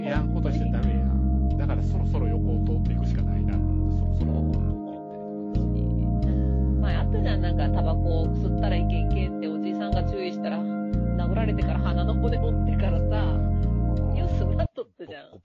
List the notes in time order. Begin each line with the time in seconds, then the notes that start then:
Already playing: G#3 D#4 A#4 F5
0.16 A#1
0.35 C5
0.83 C2
1.50 F1
2.85 A#1
3.19 F1
3.53 F1
4.20 D#2
4.53 F1
5.55 A#1
6.22 C2
6.90 F1
8.24 A#1
8.58 G#1
9.11 C2
9.92 F1
10.93 A#1
11.61 C2
12.28 F1
13.63 A#1
13.97 F1
14.31 F1